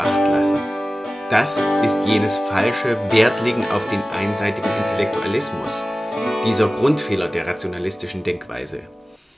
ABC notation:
X:1
M:3/4
L:1/8
Q:1/4=118
K:D
V:1 name="Steel-string acoustic guitar"
[G,,D,G,B,DG]2 [G,B,DG]2 [G,B,DG]2 | [G,,D,G,B,DG]2 [G,B,DG]2 [G,B,DG]2 | [A,,E,A,CA]2 [E,A,CA] [A,CA] [E,A,CA]2 | [A,,E,A,CA]2 [E,A,CA] [A,CA] [E,A,CA]2 |
[D,A,B,F]6- | [D,A,B,F]6 |]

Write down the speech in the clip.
Acht lassen. Das ist jenes falsche Wertlegen auf den einseitigen Intellektualismus, dieser Grundfehler der rationalistischen Denkweise.